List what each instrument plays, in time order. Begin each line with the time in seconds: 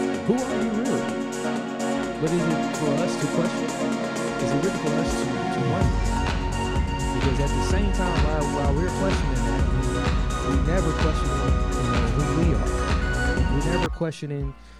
Already playing: detuned saw bass F#1, supersaw synth C#4 F#4 A#4, riser
0.02 closed hi-hat, shaker
0.13 detuned saw bass F#1, felt piano A#3 C#4 F#4 C#5, supersaw synth C#4 F#4 A#4, kick, closed hi-hat, shaker
0.26 closed hi-hat
0.38 open hi-hat, shaker
0.49 detuned saw bass F#1, felt piano A#3 C#4 F#4 D#5, supersaw synth C#4 F#4 A#4, closed hi-hat, shaker
0.61 kick, closed hi-hat, shaker
0.74 shaker
0.84 detuned saw bass F#1, felt piano A#3 C#4 F#4 C#5, supersaw synth C#4 F#4 A#4, open hi-hat, shaker
0.97 closed hi-hat, shaker
1.08 detuned saw bass F#1, felt piano A#3 C#4 F#4 C#5, supersaw synth F#4 A#4, kick, closed hi-hat, shaker
1.20 closed hi-hat, shaker
1.32 open hi-hat, shaker
1.43 detuned saw bass F#2, felt piano A#3 C#4 F#4 D#5, supersaw synth C#4 F#4 A#4, closed hi-hat, shaker
1.56 kick, closed hi-hat, shaker
1.68 shaker
1.79 detuned saw bass F#2, felt piano A#3 C#4 F#4 C#5, supersaw synth C#4 F#4 A#4, open hi-hat, shaker
1.91 closed hi-hat, shaker
2.03 felt piano A#3 C#4 F4 C#5, supersaw synth C#4 F4 A#4, kick, closed hi-hat, shaker
2.15 closed hi-hat
2.27 kick, open hi-hat, shaker
2.38 felt piano A#3 C#4 F4 D#5, supersaw synth C#4 F4 A#4, closed hi-hat, shaker
2.50 felt piano A#3 C#4 F4 C#5, supersaw synth C#4 F4 A#4, kick, closed hi-hat, shaker
2.63 shaker
2.74 kick, open hi-hat, shaker
2.85 felt piano A#3 C#4 F4 D#5, supersaw synth C#4 F4 A#4, closed hi-hat, shaker
2.97 felt piano A#3 C#4 F4 C#5, supersaw synth C#4 F4 A#4, kick, closed hi-hat, shaker
3.09 closed hi-hat, shaker
3.21 kick, open hi-hat, shaker
3.32 detuned saw bass F1, felt piano A#3 C#4 F4 D#5, supersaw synth C#4 F4 A#4, shaker
3.44 detuned saw bass F1, felt piano A#3 C#4 F4 C#5, supersaw synth C#4 F4 A#4, kick, closed hi-hat, shaker
3.57 shaker
3.68 kick, open hi-hat, shaker
3.80 felt piano A#3 C#4 F4 D#5, supersaw synth C#4 F4 A#4, closed hi-hat, shaker
3.92 detuned saw bass F1, felt piano A#3 C#4 F4 C#5, supersaw synth C#4 F4 A#4, kick, closed hi-hat, shaker
4.04 kick, closed hi-hat, shaker
4.15 felt piano A#3 C#4 F4 C#5, supersaw synth C#4 F4 A#4, kick, open hi-hat, shaker
4.28 kick, closed hi-hat, shaker
4.39 felt piano A#3 C#4 F4 C#5, supersaw synth C#4 F4 A#4, kick, closed hi-hat, shaker
4.51 kick, closed hi-hat, shaker
4.62 felt piano A#3 C#4 F4 C#5, supersaw synth C#4 F4 A#4, kick, open hi-hat, shaker
4.75 kick, closed hi-hat, shaker
4.86 felt piano A#3 C#4 F4 C#5, supersaw synth C#4 F4 A#4, kick, closed hi-hat, swell, shaker
4.98 kick, closed hi-hat, shaker
5.10 felt piano A#3 C#4 F4 C#5, supersaw synth C#4 F4 A#4, kick, open hi-hat, shaker
5.22 kick, closed hi-hat, shaker
5.34 supersaw synth C#4 F4 A#4, high tom
5.46 high tom
5.58 supersaw synth C#4 F4 A#4, mid tom
5.69 mid tom
5.81 detuned saw bass F#1, supersaw synth C#4 F#4, digital synth lead A#5, kick, closed hi-hat, crash, sub drop, shaker
5.93 closed hi-hat
6.05 open hi-hat, shaker
6.16 detuned saw bass F#1, supersaw synth C#4 F#4 A#4, digital synth lead A#5, closed hi-hat, shaker
6.28 kick, clap, closed hi-hat, shaker
6.41 shaker
6.52 detuned saw bass F#1, supersaw synth C#4 F#4 A#4, digital synth lead A#5, open hi-hat, shaker
6.64 closed hi-hat, shaker
6.76 kick, closed hi-hat, shaker
6.87 detuned saw bass F#1, supersaw synth C#4 F#4 A#4, digital synth lead A#5, closed hi-hat, shaker
6.99 open hi-hat, shaker
7.11 closed hi-hat, shaker
7.23 detuned saw bass F#1, supersaw synth C#4 F#4 A#4, digital synth lead A#5, kick, clap, closed hi-hat, shaker
7.35 shaker
7.46 open hi-hat, shaker
7.58 closed hi-hat, shaker
7.70 detuned saw bass F#1, supersaw synth C#4 F#4 A#4, digital synth lead A#5, kick, closed hi-hat, shaker
7.82 closed hi-hat
7.94 open hi-hat, shaker
8.05 detuned saw bass F#1, supersaw synth C#4 F#4 A#4, digital synth lead A#5, closed hi-hat, shaker
8.17 kick, clap, closed hi-hat, shaker
8.30 shaker
8.41 detuned saw bass F#1, supersaw synth C#4 F#4 A#4, digital synth lead A#5, open hi-hat, shaker
8.53 shaker
8.65 kick, closed hi-hat, shaker
8.76 detuned saw bass F#1, supersaw synth C#4 F#4 A#4, digital synth lead A#5, closed hi-hat, shaker
8.88 cross-stick, open hi-hat, shaker
9.00 closed hi-hat, shaker
9.12 detuned saw bass F#1, supersaw synth C#4 F#4 A#4, digital synth lead A#5, kick, clap, closed hi-hat, shaker
9.24 shaker
9.35 open hi-hat, shaker
9.47 closed hi-hat, shaker
9.59 detuned saw bass B1, supersaw synth C#4 D#4 F#4 B4 D#5, digital synth lead D#6, kick, closed hi-hat, shaker
9.71 closed hi-hat
9.83 open hi-hat, shaker
9.94 detuned saw bass B1, supersaw synth C#4 D#4 F#4 B4 D#5, digital synth lead D#6, closed hi-hat, shaker
10.06 kick, clap, closed hi-hat, shaker
10.19 shaker
10.30 detuned saw bass B1, supersaw synth C#4 D#4 F#4 B4 D#5, digital synth lead D#6, open hi-hat, shaker
10.42 closed hi-hat, shaker
10.54 kick, closed hi-hat, shaker
10.65 detuned saw bass B1, supersaw synth C#4 D#4 F#4 B4 D#5, digital synth lead D#6, closed hi-hat, shaker
10.77 open hi-hat, shaker
10.89 closed hi-hat, shaker
11.01 detuned saw bass B1, supersaw synth C#4 D#4 F#4 B4 D#5, digital synth lead D#6, kick, clap, closed hi-hat, shaker
11.13 shaker
11.24 open hi-hat, shaker
11.36 closed hi-hat, shaker
11.48 detuned saw bass B1, supersaw synth C#4 D#4 F#4 B4 D#5, digital synth lead D#6, kick, closed hi-hat, shaker
11.60 closed hi-hat, shaker
11.72 cross-stick, open hi-hat, shaker
11.83 detuned saw bass B1, supersaw synth C#4 D#4 F#4 B4 D#5, digital synth lead D#6, closed hi-hat, shaker
11.95 kick, clap, closed hi-hat, shaker
12.07 closed hi-hat, shaker
12.19 detuned saw bass B1, supersaw synth C#4 D#4 F#4 B4 D#5, digital synth lead D#6, open hi-hat, shaker
12.31 closed hi-hat, shaker
12.43 kick, closed hi-hat, shaker
12.54 detuned saw bass B1, supersaw synth C#4 D#4 F#4 B4 D#5, digital synth lead D#6, closed hi-hat, shaker
12.66 cross-stick, open hi-hat, shaker
12.78 detuned saw bass B1, supersaw synth C#4 D#4 F#4 B4 D#5, digital synth lead D#6, closed hi-hat, shaker
12.90 kick, clap, closed hi-hat, shaker
13.02 detuned saw bass B1, supersaw synth C#4 D#4 F#4 B4 F#5, digital synth lead F#6, shaker
13.13 open hi-hat, shaker
13.25 cross-stick, closed hi-hat, shaker
13.37 detuned saw bass F#1, supersaw synth C#4 F#4 A#4, digital synth lead A#5, kick, closed hi-hat, shaker
13.49 closed hi-hat
13.61 open hi-hat, shaker
13.72 detuned saw bass F#1, supersaw synth C#4 F#4 A#4, digital synth lead A#5, closed hi-hat, shaker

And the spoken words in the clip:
Who are you really? But is it for us to question that? Is it really for us to to wonder that? Because at the same time, while while we're questioning that, we we never questioning you know who we are. We, we're never questioning